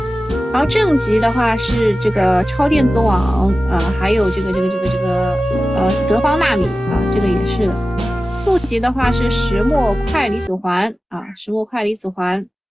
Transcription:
0.00 0.27 A#1 soft
0.00 2.71 G3 soft
0.00 2.73 A#3 soft
0.00 2.74 D4 soft
0.00 0.28 F4 soft
0.00 0.35 A4 medium
0.29 0.63 D2 medium
0.29 2.74 C4 soft
0.29 2.75 F4 soft
0.29 2.75 G4 soft
0.29 2.76 A#4 soft
0.29 snare soft
0.34 2.44 A#4 medium
0.64 1.66 A#1 medium
0.64 brush sweep soft
1.68 2.70 B1 medium
1.68 brush sweep soft
1.68 snare soft
1.68 hi-hat pedal soft
2.43 3.10 C5 medium
2.72 4.47 C2 medium
2.72 4.84 C3 soft
2.72 4.83 G3 soft
2.72 4.85 D4 soft
2.72 4.85 D#4 soft
2.72 brush sweep soft
2.78 4.86 A#4 soft
3.49 4.56 A#4 medium
3.79 brush sweep soft
3.79 snare soft
3.79 hi-hat pedal soft
4.52 6.66 C#5 medium
4.52 muted upright bass stroke soft
4.85 6.56 B1 medium
4.85 brush sweep soft
4.85 snare soft
5.51 6.90 A3 soft
5.51 6.92 B3 soft
5.55 6.92 C#4 soft
5.55 6.94 D#4 soft
5.61 6.95 A4 soft
5.89 brush sweep soft
5.89 snare soft
5.89 hi-hat pedal soft
6.61 6.91 B1 medium
6.65 7.69 G4 medium
6.87 10.47 F3 soft
6.87 9.00 A#3 soft
6.92 8.98 A#1 medium
6.92 9.01 C4 soft
6.92 10.47 D4 soft
6.92 brush sweep soft
6.98 10.47 G4 soft
7.67 8.70 F4 medium
7.98 brush sweep soft
7.98 snare soft
7.98 hi-hat pedal soft
9.01 10.03 F1 medium
9.01 10.47 A#3 soft
9.01 10.47 C4 soft
9.01 10.47 F4 soft
9.01 9.77 A#4 medium
9.01 brush sweep soft
9.75 10.47 G4 medium
10.07 10.47 D#2 medium
10.07 brush sweep soft
10.07 snare soft
10.07 hi-hat pedal soft

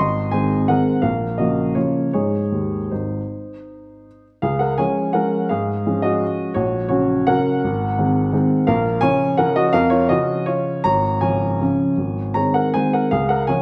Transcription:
0.00 0.32 G#1 medium
0.00 0.31 D#5 medium
0.00 0.33 C6 medium
0.31 0.66 D#3 soft
0.31 0.66 G#3 soft
0.31 0.66 C4 soft
0.31 0.67 C5 medium
0.31 0.68 G#5 medium
0.68 1.00 D#3 soft
0.68 1.01 G#3 soft
0.68 1.01 C4 soft
0.68 1.01 A#4 medium
0.68 1.03 F#5 medium
1.02 1.38 A#1 soft
1.02 1.36 A#4 soft
1.02 1.38 F5 medium
1.38 1.72 C#3 soft
1.38 1.72 F3 soft
1.38 1.73 A#3 soft
1.38 1.73 F#4 soft
1.38 1.75 D#5 medium
1.75 2.09 C#3 soft
1.75 2.10 F3 soft
1.75 2.10 A#3 soft
1.75 2.11 F4 soft
1.75 2.12 C#5 medium
2.13 2.41 G#2 soft
2.13 2.44 G#3 soft
2.13 2.45 D#4 soft
2.13 2.88 G#4 soft
2.13 2.91 C#5 medium
2.52 2.79 D#2 soft
2.91 3.19 G#1 soft
2.91 4.21 D#4 soft
2.91 4.25 C5 soft
4.42 4.77 C#2 soft
4.42 4.59 G#4 medium
4.42 4.60 F5 medium
4.59 4.77 A#4 medium
4.59 4.78 F#5 medium
4.78 5.11 F3 soft
4.78 5.11 G#3 soft
4.78 5.12 C#4 soft
4.78 5.12 C#5 medium
4.78 5.14 G#5 medium
5.13 5.47 F3 soft
5.13 5.47 G#3 soft
5.13 5.47 C#4 soft
5.13 5.48 A#4 medium
5.13 5.50 F#5 medium
5.49 5.85 G#2 soft
5.49 6.00 G#4 medium
5.49 6.03 F5 medium
5.86 6.52 F3 soft
5.86 6.52 G#3 soft
5.86 6.52 C#4 soft
6.02 6.52 F#4 medium
6.02 6.55 D#5 medium
6.54 6.89 A#1 soft
6.54 6.87 F#4 medium
6.54 6.87 C#5 medium
6.88 7.25 C#3 soft
6.88 7.25 F#3 soft
6.88 7.25 C#4 soft
6.88 7.26 F#4 medium
6.88 7.28 C#5 medium
7.27 7.60 C#3 soft
7.27 7.60 F#3 soft
7.27 7.60 C#4 soft
7.27 8.62 A#4 medium
7.27 8.66 F#5 medium
7.64 7.97 G#1 medium
7.98 8.29 D#3 soft
7.98 8.29 G#3 soft
7.98 8.30 C4 soft
8.33 8.64 D#3 soft
8.33 8.64 G#3 soft
8.33 8.64 C4 soft
8.67 9.01 A#1 medium
8.67 9.00 A#4 medium
8.67 9.01 F5 medium
9.01 9.34 C#3 soft
9.01 9.34 F3 soft
9.01 9.35 C#4 medium
9.01 9.35 C#5 medium
9.01 9.37 G#5 loud
9.37 9.70 C#3 soft
9.37 9.70 F3 soft
9.37 9.70 C#4 medium
9.37 9.55 A#4 medium
9.37 9.55 F#5 medium
9.56 9.72 F#4 medium
9.56 9.73 D#5 medium
9.73 10.07 F2 medium
9.73 9.89 A#4 medium
9.73 9.90 F5 loud
9.90 10.08 F4 medium
9.90 10.08 C#5 medium
10.09 10.80 C#3 soft
10.09 10.81 F3 soft
10.09 10.81 C#4 soft
10.09 10.44 F#4 medium
10.09 10.46 D#5 medium
10.46 10.81 F4 medium
10.46 10.83 C#5 medium
10.84 11.21 G#1 medium
10.84 11.19 C#5 medium
10.84 11.21 A#5 medium
11.21 11.57 C#3 soft
11.21 11.57 F3 soft
11.21 11.57 C#4 soft
11.21 12.31 C#5 medium
11.21 12.35 G#5 medium
11.61 11.94 C#3 soft
11.61 11.95 F3 soft
11.61 11.95 C#4 soft
11.97 12.34 G#1 soft
12.34 12.70 D#3 soft
12.34 12.71 G#3 soft
12.34 12.71 C4 soft
12.34 12.53 C#5 medium
12.34 12.54 A#5 medium
12.54 12.73 A#4 soft
12.54 12.74 F#5 medium
12.74 13.09 D#3 soft
12.74 13.09 G#3 soft
12.74 13.09 C4 soft
12.74 12.93 C5 medium
12.74 12.94 G#5 medium
12.93 13.11 A#4 medium
12.93 13.12 F#5 medium
13.11 13.48 C#2 medium
13.11 13.29 G#4 medium
13.11 13.30 F5 medium
13.29 13.47 A#4 medium
13.29 13.48 F#5 medium
13.47 13.61 C#3 soft
13.47 13.61 F3 soft
13.47 13.61 C#4 soft
13.47 13.61 C#5 medium
13.47 13.61 G#5 medium

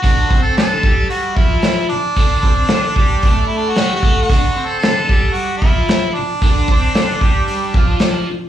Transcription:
0.02 0.29 D3 loud
0.02 0.30 D4 medium
0.02 0.40 F#4 loud
0.02 kick loud
0.02 open hi-hat soft
0.28 0.55 C4 medium
0.28 0.56 C5 medium
0.28 kick medium
0.42 0.55 A4 medium
0.57 0.83 D3 medium
0.57 0.84 D4 medium
0.57 1.07 A4 loud
0.57 snare loud
0.57 open hi-hat soft
0.83 1.36 G3 medium
0.83 1.37 G4 medium
0.83 kick loud
1.10 1.38 F#4 medium
1.10 open hi-hat medium
1.36 1.89 F3 medium
1.36 1.88 E4 medium
1.36 1.90 F4 loud
1.36 kick loud
1.62 snare medium
1.62 open hi-hat medium
1.89 3.48 D4 loud
1.89 muted overdriven electric guitar stroke medium
2.16 2.43 D3 medium
2.16 2.43 D4 loud
2.16 kick medium
2.16 open hi-hat medium
2.43 2.70 C4 medium
2.43 2.70 C5 medium
2.43 kick loud
2.68 2.96 D3 medium
2.68 2.96 D4 medium
2.68 snare loud
2.68 open hi-hat medium
2.96 3.23 G3 medium
2.96 3.23 G4 loud
2.96 kick medium
3.22 3.76 A3 medium
3.22 3.77 A4 loud
3.22 kick loud
3.22 open hi-hat medium
3.46 3.59 E4 medium
3.58 3.72 D4 medium
3.70 3.94 F#4 medium
3.76 4.02 G3 medium
3.76 4.03 G4 loud
3.76 snare loud
3.76 open hi-hat medium
3.95 4.21 F#4 medium
4.03 4.29 A3 medium
4.03 4.29 A4 medium
4.03 kick medium
4.22 4.68 F#4 medium
4.30 4.55 D3 medium
4.30 4.56 D4 loud
4.30 kick medium
4.30 open hi-hat medium
4.56 4.82 C4 medium
4.56 4.82 C5 medium
4.66 4.78 A4 medium
4.79 5.34 A4 loud
4.79 open hi-hat soft
4.83 5.08 D3 medium
4.83 5.09 D4 loud
4.83 snare loud
5.09 5.62 G3 medium
5.09 5.62 G4 medium
5.09 kick loud
5.33 5.56 F#4 medium
5.33 open hi-hat medium
5.57 6.15 E4 medium
5.62 6.15 F3 medium
5.62 6.16 F4 medium
5.62 kick loud
5.89 snare loud
5.89 open hi-hat soft
6.14 8.26 D4 medium
6.18 muted overdriven electric guitar stroke medium
6.42 6.68 D3 medium
6.42 6.68 D4 loud
6.42 kick loud
6.42 open hi-hat medium
6.68 6.95 C4 medium
6.68 6.95 C5 loud
6.68 kick loud
6.95 7.21 D3 medium
6.95 7.22 D4 medium
6.95 snare loud
6.95 open hi-hat medium
7.21 7.74 G3 medium
7.21 7.74 G4 medium
7.21 kick loud
7.48 open hi-hat medium
7.74 8.27 F3 medium
7.74 8.28 F4 loud
7.74 kick loud
7.99 snare loud
7.99 open hi-hat medium
8.28 muted overdriven electric guitar stroke medium

